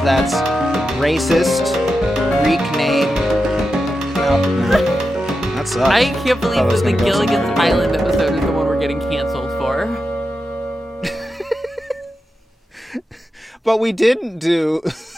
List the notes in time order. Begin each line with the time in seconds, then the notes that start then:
Already playing: F2
0.02 C#3 C#4 F4, high bongo, high conga
0.17 D#2 C#4 F5, high bongo, low bongo, high conga, high timbale, low timbale, short guiro
0.32 A#2 A#3 D#4 A#4 F#5, high bongo, high conga, high timbale, short guiro
0.46 high bongo, high timbale, long guiro
0.60 C#3 C#4 D#4, high conga
0.74 A#2 A#3 A#4, high bongo, high conga, high timbale, low timbale, short guiro
0.89 D2 C3 C4 D4, high bongo, high conga, high timbale, short guiro
1.02 high bongo, high conga, long guiro
1.17 C3 C4 D4, high bongo, high conga, high timbale
1.30 C#2 A3 C5, high bongo, low bongo, high conga, high timbale, low timbale, short guiro
1.45 C3 C4 C5, high bongo, high conga, short guiro
1.59 C3 G#3 C4 C5 C#5, high bongo, high conga, long guiro
1.74 F3 A#4, high bongo, high conga, high timbale
1.88 F3 F4 G#4, high bongo, high conga, high timbale, low timbale, short guiro
2.01 G#1 G#3 C5, high conga, short guiro
2.16 C3 G#3 C4 C5 C#5, high bongo, high conga, high timbale, long guiro
2.31 F3 C#4 F4 G#4 F5, high bongo, high conga
2.44 D#2, high bongo, low bongo, high conga, high timbale, low timbale, short guiro
2.59 A#2 A#3 A#4, high bongo, high conga, high timbale, short guiro
2.73 A#3 D#5, high bongo, high conga, high timbale, long guiro
2.87 C#3 A#3 C#4 D#4 C#5, high conga
3.01 A#2 A#3 A#4, high bongo, high conga, high timbale, low timbale, short guiro
3.16 G#1 D#3 G#3 D#4 F#4 C5, high bongo, high conga, high timbale, short guiro
3.30 high bongo, high conga, high timbale, long guiro
3.44 D#3 D#4 F#4, high bongo, high conga, high timbale
3.58 C#2, high bongo, low bongo, high conga, low timbale, short guiro
3.73 C#3 C#4 C#5, high bongo, high conga, low timbale, short guiro
3.87 C#3 C#4 C#5, high bongo, long guiro
4.01 high bongo, high conga, high timbale
4.15 F3 A#3 F4 G#4 C#5, high bongo, high conga, high timbale, low timbale, short guiro
4.29 F#2 C#3 C#4 C#5, high conga, short guiro
4.43 F#3 A#4, high bongo, high conga, high timbale, long guiro
4.58 F3 F4 F#4, high bongo, high conga
4.72 D#2 F#3 C5, high bongo, low bongo, high conga, high timbale, low timbale, short guiro
4.86 C#3 A#3 C#4 C#5, high bongo, high conga, high timbale, short guiro
5.00 high bongo, high timbale, long guiro
5.14 F#3 F#4 A#4, high conga
5.28 C#3 C#4 C#5, high bongo, high conga, high timbale, low timbale, short guiro
5.42 G#1 F#3 F#4 G#4, high bongo, high conga, high timbale, short guiro
5.57 high bongo, high conga, long guiro
5.71 F#3 F#4 G#4, high bongo, high conga, high timbale
5.85 C#2, high bongo, low bongo, high conga, high timbale, low timbale, short guiro
5.99 C#3 C#4 C#5, high bongo, high conga, short guiro
6.13 C#3 C#4 C#5, high bongo
6.27 high bongo, high conga, high timbale
6.42 F3 A#3 F4 G#4 C#5, high bongo, high conga, high timbale, low timbale
6.56 F#2 C#3 C#4 C#5, high conga
6.63 F3 A4
6.70 F#3 A#4, high bongo, high conga, high timbale
6.85 F3 F4 F#4, high bongo, high conga
6.99 D#2, high bongo, low bongo, high conga, high timbale, low timbale
7.13 C#3 C#4 C#5, high bongo, high conga, high timbale
7.27 C#4 F5, high bongo, high timbale
7.41 F#3 F#4 A#4, high conga
7.56 C#3 A#3 C#4 C#5 D#5, high bongo, high conga, high timbale, low timbale
7.70 G#1 F#3 G#3 F#4 G#4 C#5, high bongo, low conga, high timbale
7.84 low conga
7.90 high timbale
7.98 F#3 F#4 G#4, low bongo, low conga, high timbale
8.09 C#2, low timbale
8.13 low bongo, low conga
8.19 low timbale
8.27 C#3 C#4 C#5, low bongo, low conga, low timbale
8.37 C#2 C#3 G#3 C#4, low timbale
8.41 A#3 F4 G#4 C#5, low bongo, low conga, low timbale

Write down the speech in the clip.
That's racist. Greek name. Nope, no. That sucks. I can't believe it was that the gonna go somewhere and Gilligan's it didn't. Island episode is the one we're getting canceled for. But we didn't do